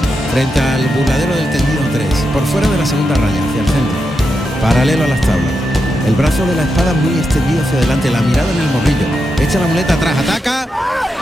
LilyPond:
<<
  \new Staff \with { instrumentName = "Lead electric guitar" } { \time 4/4 \key d \minor \tempo 4 = 116 f''8 g''8 a''8 bes''8 a''4. f''8 | c''2. d''4 | e''8 g''8 bes''4 a''4. r8 | g''4. f''8 g''4 e''8 e''8 |
f''8 g''8 a''8 bes''8 a''4. f''8 | }
  \new Staff \with { instrumentName = "Overdriven electric guitar" } { \time 4/4 \key d \minor <d d' f' a'>1~ | <d d' f' a'>1 | <c e g c' e' bes'>1~ | <c e g c' e' bes'>1 |
<d d' f' a'>1 | }
  \new Staff \with { instrumentName = "Clean electric guitar" } { \time 4/4 \key d \minor a8 a8 a8 f'8 c'8 a8 c'8 a8 | a8 a8 a8 f'8 c'8 a8 c'8 a8 | e8 e8 bes8 g'8 c'8 e8 c'8 e8 | e8 e8 bes8 g'8 c'8 e8 c'8 e8 |
a8 a8 a8 f'8 c'8 a8 c'8 a8 | }
  \new Staff \with { instrumentName = "Distorted electric guitar" } { \time 4/4 \key d \minor <d a d'>8 <a d'>8 <d a d'>8 <a d'>8 <d a d'>8 <a d'>8 <d a d'>8 <a d'>8 | <d a d'>8 <a d'>8 <d a d'>8 <a d'>8 <d a d'>8 <a d'>8 <d a d'>8 <a d'>8 | <c g c'>8 <g c'>8 <c g c'>8 <g c'>8 <c g c'>8 <g c'>8 <c g c'>8 <g c'>8 | <c g c'>8 <g c'>8 <c g c'>8 <g c'>8 <c g c'>8 <g c'>8 <c g c'>8 <g c'>8 |
<d a d'>8 <a d'>8 <d a d'>8 <a d'>8 <d a d'>8 <a d'>8 <d a d'>8 <a d'>8 | }
  \new Staff \with { instrumentName = "Picked electric bass" } { \clef bass \time 4/4 \key d \minor d,8 d,8 d,8 d,8 d,8 d,8 d,8 d,8 | d,8 d,8 d,8 g,8 d,8 d,8 d,8 d,8 | c,8 c,8 c,8 c,8 c,8 c,8 c,8 c,8 | c,8 c,8 c,8 f,8 c,8 c,8 c,8 c,8 |
d,8 d,8 d,8 d,8 d,8 d,8 d,8 d,8 | }
  \new DrumStaff \with { instrumentName = "Drums" } \drummode { \time 4/4 <cymc bd>8 hho16 sn16 <hho bd sn>8 hho8 <hho bd>8 hho8 <hho bd sn>8 hho8 | <hho bd>8 hho16 sn16 <hho bd sn>8 hho8 <hho bd>8 hho8 <hho bd sn>8 hho8 | <hho bd>8 hho16 sn16 <hho bd sn>8 hho8 <hho bd>8 hho8 <hho bd sn>8 hho8 | <hho bd>8 hho16 sn16 <hho bd sn>8 hho8 <hho bd>8 hho8 <hho bd sn>8 hho8 |
<cymc bd>8 hho8 <hho bd sn>8 hho8 <hho bd>8 hho8 <hho bd sn>8 hho8 | }
>>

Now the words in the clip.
Frente al burladero del tendido 3, por fuera de la segunda raya, hacia el centro. Paralelo a las tablas. El brazo de la espada muy extendido hacia adelante, la mirada en el morrillo. Echa la muleta atrás, ataca.